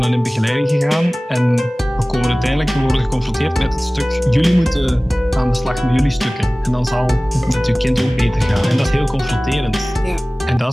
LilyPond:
<<
  \new Staff \with { instrumentName = "Guzheng" } { \time 4/4 \key e \minor \tempo 4 = 136 a'4 b'4. a'8 b'8 c''8 | g'8. fis'16 e'4 g'8 a'4 g'8 | a'4 b'4. c''4 b'8 | g'8. fis'16 e'4 g'8 a'4 g'8 |
a'4 b'4. a'8 b'8 c''8 | g'8. fis'16 e'4 g'8 a'4 g'8 | }
  \new Staff \with { instrumentName = "808-style bass" } { \clef bass \time 4/4 \key e \minor r1 | e,,4 b,,8 g,,4 e,,4 e,8 | b,,2~ b,,8 b,,8 b,,8 b,,8 | e,,4. e,,8 r8 e,,4. |
a,,4. g,,8 a,16 g,,16 a,,8 e,8 a,8 | e,,4 b,,8 g,,4 e,,4 e,8 | }
  \new DrumStaff \with { instrumentName = "Drums" } \drummode { \time 4/4 hh8 hho8 hh8 hh16 hh16 <hc hh sn>8 hh8 hh8 hh8 | <hh bd>8 hh8 hh8 <hh bd>8 <hc hh sn>8 <hh bd>8 hh8 hh8 | <hh bd>8 hho8 hh8 hh8 <hc hh sn>8 <hh bd>8 <hh bd>8 <hh bd>8 | <hh bd>8 hh8 hh8 <hh bd>8 <hc hh sn>8 <hh bd>8 hh8 hh8 |
<hh bd>8 hho16 ss16 hh8 <hh bd>16 hh16 <hc hh sn>8 <hh bd>8 \tuplet 3/2 { <hh bd sn>16 sn16 sn16 <hh sn>16 sn16 sn16 } | <hh bd>8 hh8 hh8 <hh bd>8 <hc hh sn>8 <hh bd>8 hh8 hh8 | }
>>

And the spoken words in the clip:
dan in begeleiding gegaan en we komen uiteindelijk worden geconfronteerd met het stuk jullie moeten aan de slag met jullie stukken. En dan zal het met uw kind ook beter gaan. En dat is heel confronterend. Ja. En dat